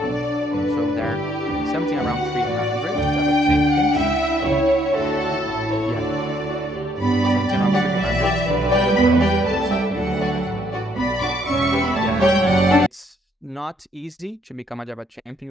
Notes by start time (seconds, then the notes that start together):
0.02 B1 B2 D4 D5
0.52 F#1 F#2 B4
1.01 G1 G2 E4 G4
1.50 D2 D4
1.74 B4
1.98 D2 D3 F#4 F#5
2.46 A1 A2 D5
2.97 D2 D3 D4 G5
3.46 D2 D3
3.71 F#5
3.96 C#2 C#3 E4 E5
4.45 C#2 C#3 C#5
4.94 D2 D3 F#4 A4
5.44 A1 A2 E4
5.69 C#5
5.95 D2 D3 F#4 D5
6.47 F#4
6.73 G4
6.98 G2 B3 D5 B5
7.24 G4 D5
7.48 D2 G3 G5
7.73 F#3 G4 D5 F#5
7.98 B1 E3 E5
8.23 G4 D5
8.47 B1 D3 B4 D5
8.71 G3 G4 D5 G5
8.95 E2 B3 B5
9.20 G3 G4 D5 G5
9.44 C2 A3 A4 A5
9.70 G3 G4 E5 G5
9.95 D2 F#3 A4 F#5
10.21 F#4 D5
10.46 A1
10.73 F#4 D5
10.96 B1 B3 D5 B5
11.21 D4 F#4 D5 D6
11.46 E1 C#4 E5 C#6
11.72 G4 B4
11.83 B3 B5
11.95 E1 A3 C#5 A5
12.19 G3 G4 C#5 G5
12.44 F#1 F#3 D5 F#5
12.70 D4 A4
12.81 F#3 F#5